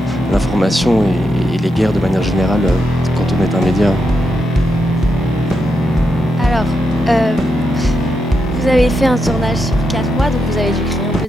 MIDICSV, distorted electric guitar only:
0, 0, Header, 1, 2, 480
1, 0, Start_track
1, 0, Key_signature, 1, "minor"
1, 0, Tempo, 938967
1, 1373, Time_signature, 4, 2, 24, 8
1, 5749, End_track
2, 0, Start_track
2, 0, Title_t, "Distorted electric guitar"
2, 0, Program_c, 0, 30
2, 0, Note_on_c, 0, 40, 102
2, 0, Note_on_c, 0, 47, 107
2, 0, Note_on_c, 0, 52, 105
2, 1117, Note_off_c, 0, 40, 0
2, 1122, Note_off_c, 0, 47, 0
2, 1122, Note_off_c, 0, 52, 0
2, 1129, Note_on_c, 0, 52, 71
2, 1137, Note_on_c, 0, 47, 74
2, 1144, Note_on_c, 0, 40, 62
2, 1356, Note_off_c, 0, 52, 0
2, 1360, Note_off_c, 0, 47, 0
2, 1362, Note_off_c, 0, 40, 0
2, 1368, Note_on_c, 0, 40, 98
2, 1375, Note_on_c, 0, 47, 119
2, 1382, Note_on_c, 0, 52, 110
2, 3274, Note_off_c, 0, 40, 0
2, 3278, Note_off_c, 0, 47, 0
2, 3281, Note_off_c, 0, 52, 0
2, 3284, Note_on_c, 0, 40, 107
2, 3293, Note_on_c, 0, 47, 115
2, 3299, Note_on_c, 0, 52, 117
2, 5192, Note_off_c, 0, 40, 0
2, 5197, Note_off_c, 0, 47, 0
2, 5200, Note_off_c, 0, 52, 0
2, 5207, Note_on_c, 0, 40, 120
2, 5214, Note_on_c, 0, 47, 108
2, 5220, Note_on_c, 0, 52, 115
2, 5749, Note_off_c, 0, 40, 0
2, 5749, Note_off_c, 0, 47, 0
2, 5749, Note_off_c, 0, 52, 0
2, 5749, End_track
0, 0, End_of_file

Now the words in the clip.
l'information et, les guerres de manière générale euh, quand on est un média. Alors, euh, vous avez fait un tournage sur quatre mois, donc vous avez dû créer un peu